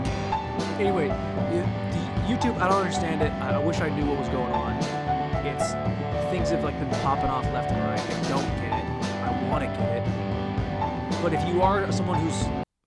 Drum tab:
CC |x---------------|----------------|----------------|----------------|
SD |----o-----------|----o-----------|----o-----------|----o-------oooo|
T2 |----------o-o---|----------o-o---|----------o-o---|----o-----o-----|
FT |o-oo--o-o---o-o-|o-oo--o-o---o-o-|o-oo--o-o---o-o-|o-oo-oo-o-o-----|
BD |o-------o-------|o-------o-----o-|--------o-------|o-------o-o-----|

CC |----------------|----------------|
SD |----o-----------|----o-----------|
T2 |----------o-o---|----------o-o---|
FT |o-oo--o-o---o-o-|o-oo--o-o---o-o-|
BD |o-------o-------|o-------o-----o-|